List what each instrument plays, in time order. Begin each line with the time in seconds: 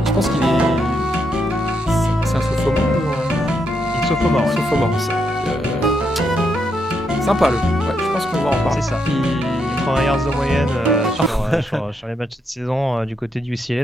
Already playing: upright bass A1
0.06 high conga, high timbale, low agogo, long guiro
0.15 grand piano G3 B3 C#4 E4
0.24 upright bass C#2, tenor saxophone C#4, flute C#5, high conga, low timbale
0.42 upright bass D2, tenor saxophone E4, flute E5, high conga, low timbale, low agogo, short guiro, claves
0.51 grand piano G3 B3 C#4 E4
0.59 high conga, low timbale, short guiro
0.77 grand piano F#3 A3 C#4 E4, tenor saxophone F#4, flute F#5, high conga, high timbale, long guiro
0.96 high conga
1.14 grand piano F#3 A3 C#4 E4, high conga, high timbale, short guiro, claves
1.32 upright bass A1, grand piano F#3 A3 C#4 E4, tenor saxophone G4, flute G5, high conga, short guiro
1.50 tenor saxophone F#4, flute F#5, high conga, high timbale, long guiro
1.68 high conga, high timbale, claves
1.85 upright bass A1, grand piano F#3 A3 C#4 E4, tenor saxophone E4, flute E5, high conga, short guiro
2.04 short guiro
2.21 grand piano G3 B3 C4 D#4, tenor saxophone C4, flute C5, high conga, high timbale, long guiro, claves
2.40 high conga, high timbale
2.58 grand piano G3 B3 C4 D#4, high conga, short guiro
2.75 upright bass D2, grand piano G3 B3 C4 D#4, high conga, low conga, high timbale, short guiro, claves
2.94 high conga, low conga, long guiro
3.12 high conga, high timbale
3.30 upright bass G1, grand piano A3 A#3 C4 F#4, tenor saxophone D4, flute D5, high conga, high timbale, short guiro, claves
3.48 tenor saxophone E4, flute E5, high conga, high timbale, short guiro
3.66 grand piano A3 A#3 D4 F4, tenor saxophone F4, flute F5, high conga, high timbale, long guiro
3.84 high conga
4.02 grand piano A3 A#3 D4 F4, high conga, high timbale, short guiro, claves
4.20 upright bass D2, grand piano A3 A#3 D4 F4, high conga, short guiro
4.38 tenor saxophone D4, flute D5, high conga, high timbale, long guiro
4.56 tenor saxophone F4, flute F5, high conga, high timbale, claves
4.74 upright bass G#1, grand piano A3 A#3 D4 F4, high conga, low timbale, short guiro
4.92 tenor saxophone F#4, flute F#5, high conga, short guiro
5.10 grand piano G#3 B3 D4 F#4, high conga, high timbale, long guiro, claves
5.28 high conga, high timbale
5.46 grand piano G#3 B3 D4 F#4, high conga, short guiro
5.64 upright bass C#2, grand piano G#3 B3 D4 F#4, high conga, low conga, high timbale, short guiro, claves
5.82 tenor saxophone G#4, flute G#5, high conga, low conga, high timbale, long guiro
6.00 tenor saxophone A4, flute A5, high conga, low timbale
6.18 upright bass F#2, grand piano G#3 B3 D4 F4, tenor saxophone B4, flute B5, high conga, low timbale, short guiro, claves
6.36 tenor saxophone G#4, flute G#5, high conga, low timbale, short guiro
6.54 grand piano A3 C#4 E4 F#4, tenor saxophone B4, flute B5, high conga, high timbale, long guiro
6.72 tenor saxophone A4, flute A5, high conga
6.91 grand piano A3 C#4 E4 F#4, high conga, high timbale, short guiro, claves
7.08 upright bass C#2, grand piano A3 C#4 E4 F#4, tenor saxophone F#4, flute F#5, high conga, short guiro
7.26 high conga, high timbale, long guiro
7.44 high conga, high timbale, claves
7.62 upright bass E2, grand piano A3 C#4 E4 F#4, high conga, short guiro
7.80 tenor saxophone A4, flute A5, high conga, short guiro
7.97 grand piano G3 B3 D4 F#4, tenor saxophone G4, flute G5, high conga, high timbale, long guiro, claves
8.15 tenor saxophone F#4, flute F#5, high conga, high timbale
8.33 grand piano G3 B3 D4 F#4, tenor saxophone E4, flute E5, high conga, short guiro
8.51 upright bass A1, grand piano G3 B3 D4 F#4, high conga, low conga, high timbale, short guiro, claves
8.70 high conga, long guiro
8.87 tenor saxophone C#4, flute C#5, high conga, high timbale
9.06 upright bass D2, grand piano G3 B3 C#4 E4, high conga, high timbale, short guiro, claves
9.23 high conga, high timbale, short guiro
9.42 grand piano F#3 A3 C#4 E4, tenor saxophone E4, flute E5, high conga, high timbale, long guiro
9.59 tenor saxophone F#4, flute F#5, high conga
9.77 grand piano F#3 A3 C#4 E4, high conga, high timbale, short guiro, claves
9.95 upright bass B1, grand piano F#3 A3 C#4 F#4, tenor saxophone D#4, flute D#5, high conga, short guiro
10.14 high conga, high timbale, long guiro
10.32 tenor saxophone B3, flute B4, high conga, high timbale, claves
10.49 upright bass E2, grand piano F#3 A3 C4 D#4, high conga, low timbale, short guiro
10.67 tenor saxophone C4, flute C5, high conga, short guiro
10.85 grand piano G3 B3 D4 F#4, tenor saxophone D4, flute D5, high conga, high timbale, long guiro, claves
11.03 tenor saxophone F#4, flute F#5, high conga, high timbale
11.21 grand piano G3 B3 D4 F#4, tenor saxophone E4, flute E5, high conga, high timbale, short guiro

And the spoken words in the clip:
Je pense qu'il est. C'est un sophomore lui ou un. Une sophomore. Ouais. Sophomore, ça. Euh, sympa le coup. Ouais, je pense qu'on va en reparler. C'est ça. 80 yards de moyenne sur, sur, les matchs de saison du côté du UCLA.